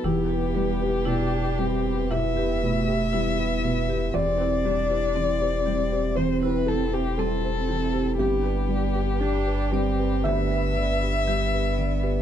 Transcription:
<<
  \new Staff \with { instrumentName = "Violin" } { \time 4/4 \key e \minor \tempo 4 = 59 g'2 e''2 | d''2 c''16 b'16 a'16 g'16 a'4 | g'2 e''2 | }
  \new Staff \with { instrumentName = "Analog synth pad" } { \time 4/4 \key e \minor <e' g' b'>1 | <c' e' g'>1 | <d' g' b'>1 | }
  \new Staff \with { instrumentName = "Felt piano" } { \time 4/4 \key e \minor << { g'2 e''2 | d''2 c''16 b'16 a'16 g'16 a'4 | g'2 e''2 | } \\ { e,16 <g' b'>16 g16 <g' b'>16 b,16 <g' b'>16 g16 <g' b'>16 b,16 <g' b'>16 b,16 <g' b'>16 g16 <g' b'>16 b,16 <g' b'>16 | e,16 <g' c''>16 g16 <g' c''>16 e16 <g' c''>16 g16 <g' c''>16 e,16 <g' c''>16 e16 c''16 g16 <g' c''>16 e16 <g' c''>16 | g,16 <g' b'>16 g16 <g' b'>16 d16 <g' b'>16 g16 <g' b'>16 d,16 <g' b'>16 d16 <g' b'>16 g16 <g' b'>16 d16 <g' b'>16 | } >> }
  \new Staff \with { instrumentName = "Marimba" } { \time 4/4 \key e \minor e'16 g'16 b'16 g'16 e'16 r16 b'16 r16 e'16 g'16 b'16 r16 e'16 r16 b'16 g'16 | c'16 e'16 g'16 e'16 c'16 r16 g'16 r16 c'16 e'16 g'16 r16 c'16 r16 g'16 e'16 | g'16 b'16 d''16 b'16 g'16 r16 d''16 r16 g'16 b'16 d''16 r16 g'16 r16 d''16 b'16 | }
  \new Staff \with { instrumentName = "Cello" } { \time 4/4 \key e \minor b4 d'8 c'8 b8 a8 b4 | c'8 d'8 c'4 c'2 | b4 d'8 c'8 b4 b4 | }
  \new Staff \with { instrumentName = "Sub bass" } { \clef bass \time 4/4 \key e \minor e,,1 | e,,1 | g,,1 | }
>>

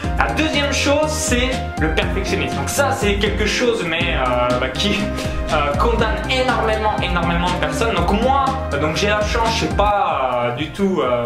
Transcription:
<<
  \new Staff \with { instrumentName = "Analog synth lead" } { \time 4/4 \key c \dorian \tempo 4 = 121 f''4 ees''4 ees''4 f''8 g''8 | ees''8 f''2 r4. | r4. ees''4 ees''8 f''8 ees''8 | ees''8 g''2~ g''8 d''4 |
f''4 ees''4 ees''4 f''8 g''8 | }
  \new Staff \with { instrumentName = "Analog polysynth" } { \time 4/4 \key c \dorian <c' ees' g' bes' c''>8 <c' ees' g' bes' c''>8. r16 <c' ees' g' bes' c''>4. r4 | <c' ees' f' a' c''>8 <c' ees' f' a' c''>8. r16 <c' ees' f' a' ees''>8. r16 <c' ees' f' a' c''>4 r8 | <c' d' ees' g' c''>8 <c' d' ees' g' c''>8. r16 <c' ees' g' c''>4. r4 | <c' d' ees' g' c''>8 <c' d' ees' g' c''>8. r16 <c' ees' g' d'' ees''>8. r16 <c' d' ees' g' c''>4 r8 |
<c' ees' g' bes' c''>8 <c' ees' g' bes' c''>8. r16 <c' ees' g' bes' c''>4. r4 | }
  \new Staff \with { instrumentName = "Analog synth pad" } { \time 4/4 \key c \dorian << { r1 | r1 | r1 | r1 |
g'1 | } \\ { r1 | r1 | <ees c'>1~ | <ees c'>1~ |
<ees c'>1 | } >> }
  \new Staff \with { instrumentName = "FM bass" } { \clef bass \time 4/4 \key c \dorian ees,8 ees,8 ees,8 f,8 ees,8 ees,8 ees,8 ees,8 | f,8 f,8 f,8 g,8 f,8 f,8 r4 | c,8 c,8 c,8 d,8 c,8 c,8 c,8 bes,,8 | c,8 c,8 c,8 d,8 c,8 c,8 c,8 d,8 |
ees,8 ees,8 ees,8 f,8 ees,8 ees,8 ees,8 ees,8 | }
  \new DrumStaff \with { instrumentName = "Drums" } \drummode { \time 4/4 <hh bd>8 hh8 <hh sn>8 hh8 hh8 <hh bd>8 <hc hh sn>8 <hh bd>8 | <hh bd>8 hh8 <hh sn>8 hh8 <hh bd>8 <hh bd>8 r4 | <hh bd>8 hh8 <hh sn>8 hh8 hh8 <hh bd>8 <hc hh sn>8 <hh bd>8 | <hh bd>8 hh8 <hh sn>8 hh8 <hh bd>8 <hh bd>8 <hc hh sn>8 hh8 |
<hh bd>8 hh8 <hh sn>8 hh8 hh8 <hh bd>8 <hc hh sn>8 <hh bd>8 | }
>>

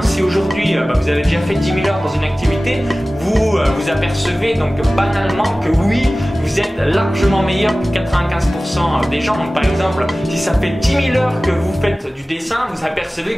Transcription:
<<
  \new Staff \with { instrumentName = "Synth keys" } { \time 4/4 \key g \lydian \tempo 4 = 100 << { r2 r8 e''16 fis''16 a''16 b''8. | r1 | r1 | r1 |
r1 | } \\ { <a fis' g' d''>1 | <bes e' g' d''>1 | <bes e' g' d''>2.~ <bes e' g' d''>8 <bes e' g' d''>8 | <b e' fis' d''>1 |
<a fis' g' d''>1 | } >> }
  \new Staff \with { instrumentName = "Steel-string acoustic guitar" } { \time 4/4 \key g \lydian <e g d' e' a'>2 <e d' e' a'>8 <d' e' a'>4. | <g, d g bes e'>2 <d g bes e'>2 | <g, d g bes e'>2 <g, d g bes e'>8 <g bes e'>4. | <fis b e'>2 <d fis b e'>2 |
<e g d' e' a'>2 <e g d' e' a'>2 | }
  \new Staff \with { instrumentName = "Fingered electric bass" } { \clef bass \time 4/4 \key g \lydian e,4 e8 e,8 fis,8 d,8 g,8 fis,,8 | g,,4 d,8 e,8. r16 g,,4 fis,,8 | g,,4 g,8 g,,8 r16 g,,16 e,,16 a,,16 r16 g,,16 g,8 | d,4 a,,8 cis,8. r16 d,4 e,8 |
e,4 e8 g,8 e,8 a,8 e,8 fis,,8 | }
  \new DrumStaff \with { instrumentName = "Drums" } \drummode { \time 4/4 <hh bd>8 hh16 ss16 hh8 <hh bd>8 <hh bd>8 hh8 <hh ss>8 hh8 | <hh bd>8 hh16 ss16 hh8 <hh bd ss>8 <hh bd>8 hh8 <hh ss>8 hh8 | <hh bd>8 hh16 ss16 <hh ss>8 <hh bd>8 <hh bd>8 hh8 <hh ss>8 hh8 | <hh bd>8 hh16 ss16 hh8 <hh bd ss>8 <hh bd>8 hh8 <hh ss>8 hh8 |
<hh bd>8 hh16 ss16 hh8 <hh bd>8 <hh bd>8 hh8 <hh ss>8 hh8 | }
>>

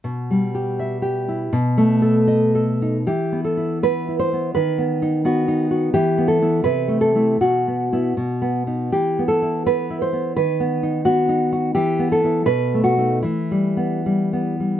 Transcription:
\new Staff \with { instrumentName = "Nylon-string guitar" } { \time 2/4 \key e \minor \tempo 4 = 81 << { r2 | r2 | g'8 a'8 b'8 c''8 | b'4 fis'4 |
g'8 a'8 b'8 a'8 | fis'4. r8 | g'8 a'8 b'8 c''8 | b'4 fis'4 |
g'8 a'8 b'8 fis'8 | e'4. r8 | } \\ { \tuplet 3/2 { b,8 g8 g'8 e''8 g'8 e'8 } | \tuplet 3/2 { b,8 a8 a'8 dis''8 a'8 dis'8 } | \tuplet 3/2 { e8 b8 e'8 b8 e'8 b8 } | \tuplet 3/2 { dis8 b8 dis'8 b8 dis'8 fis'8 } |
\tuplet 3/2 { e8 b8 <b e'>8 c8 a8 <a e'>8 } | \tuplet 3/2 { b,8 b8 <b e'>8 b,8 b8 <b dis'>8 } | \tuplet 3/2 { e8 b8 e'8 b8 e'8 b8 } | \tuplet 3/2 { dis8 b8 dis'8 b8 dis'8 fis'8 } |
\tuplet 3/2 { e8 b8 <b e'>8 b,8 a8 <a dis'>8 } | \tuplet 3/2 { e8 g8 b8 g8 b8 g8 } | } >> }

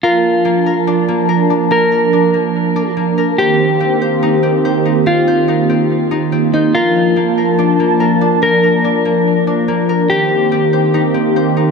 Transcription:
<<
  \new Staff \with { instrumentName = "Clean electric guitar" } { \time 4/4 \key bes \major \tempo 4 = 143 f'1 | bes'2. r4 | g'1 | f'2.~ f'8 ees'8 |
f'1 | bes'2. r4 | g'1 | }
  \new Staff \with { instrumentName = "Harp" } { \time 4/4 \key bes \major bes'4 bes8 bes'8 d'8 bes8 bes'8 d'8 | bes8 bes'8 d'8 bes4 d'8 bes8 bes'8 | c''4 c'8 c''8 ees'8 c'8 c''8 ees'8 | c'8 c''8 ees'8 c'4 ees'8 c'8 c''8 |
bes'4 bes8 bes'8 d'8 bes8 bes'8 d'8 | bes8 bes'8 d'8 bes4 d'8 bes8 bes'8 | c''4 c'8 c''8 ees'8 c'8 c''8 ees'8 | }
  \new Staff \with { instrumentName = "Analog synth pad" } { \time 4/4 \key bes \major << { <f d' a''>1~ | <f d' a''>1 | <ees c' g'>1~ | <ees c' g'>1 |
<f d' a''>1~ | <f d' a''>1 | <ees c' g'>1 | } \\ { bes1~ | bes1~ | bes1~ | bes1~ |
bes1~ | bes1 | bes1 | } >> }
>>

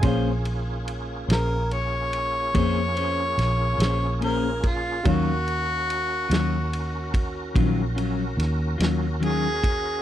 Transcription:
<<
  \new Staff \with { instrumentName = "Upright piano" } { \time 12/8 \key bes \minor \tempo 4. = 48 <aes' des'' f'' c'''>1. | <ges' bes' des'' f''>1. | }
  \new Staff \with { instrumentName = "Harmonica" } { \time 12/8 \key bes \minor r4. bes'8 des''2. bes'8 f'8 | ges'2. r2 aes'4 | }
  \new Staff \with { instrumentName = "Tonewheel organ" } { \time 12/8 \key bes \minor <bes des' f' aes'>1. | <des' ges' bes'>1. | }
  \new Staff \with { instrumentName = "Clean electric guitar" } { \time 12/8 \key bes \minor <bes des' aes' c''>8 r4 <des' aes' c''>8 r4 <bes des' aes' c''>8 <des' aes' c''>8 r8 <des' aes' c''>8 <bes des' aes' c''>8 r8 | <ees ges des' f'>8 r4 <ges des' f'>8 r4 <ees ges des' f'>8 <ges des' f'>8 r8 <ges des' f'>8 <ees ges des' f'>8 r8 | }
  \new Staff \with { instrumentName = "Fingered electric bass" } { \clef bass \time 12/8 \key bes \minor bes,,4. bes,,4. f,4 bes,,8 bes,,4. | ees,4. ees,4. bes,,4 ees,8 ees,4. | }
  \new DrumStaff \with { instrumentName = "Drums" } \drummode { \time 12/8 <bd cymr>8 cymr8 cymr8 <cymr sn>8 cymr8 cymr8 <bd cymr>8 cymr8 <cymr sn>8 <cymr sn>8 cymr8 <bd cymr>8 | <bd cymr>8 cymr8 cymr8 <cymr sn>8 cymr8 <bd cymr>8 <bd cymr>8 cymr8 <cymr sn>8 <cymr sn>8 cymr8 <bd cymr>8 | }
>>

